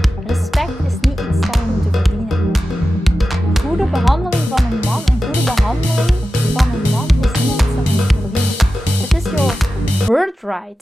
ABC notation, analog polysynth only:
X:1
M:4/4
L:1/16
Q:"Swing 16ths" 1/4=119
K:Fdor
V:1 name="Analog polysynth"
z8 z [F,A,EG] [F,A,EG] z2 [F,A,EG] z2 | z2 [F,A,EG]6 [F,A,EB] z [F,A,EA]3 [F,A,EA] z [F,A,EB] | z8 z [E,B,CA] [E,B,CA] z2 [E,B,CA] z2 | z2 [E,B,CA]6 [E,B,Cc] z [E,B,CA]4 [F,B,DG] z |
z8 z [F,B,DG] [F,B,DG] z2 [F,B,DG] z2 |]